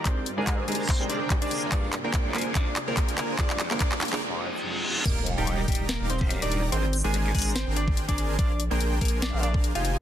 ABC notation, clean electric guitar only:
X:1
M:4/4
L:1/16
Q:"Swing 16ths" 1/4=144
K:Eb
V:1 name="Clean electric guitar"
[Cc]2 z [A,A]2 z [A,A]2 [Cc]2 [Dd]2 z [Dd]2 z | [Dd]2 z [B,B]2 z [B,B]2 [Dd]2 z [B,B]2 z [B,B]2 | [Dd]2 z [B,B] [Dd]2 z [B,B] z8 | [B,B]2 z [G,G]2 z [G,G]2 [B,B]2 [Cc]2 z [Dd]2 z |
[Cc]2 z [A,A]2 z [A,A]2 [Cc]2 [Dd]2 z [Dd]2 z | [Dd]2 z [B,B]2 z [B,B]2 [Dd]2 [Dd]2 z [Ff]2 z |]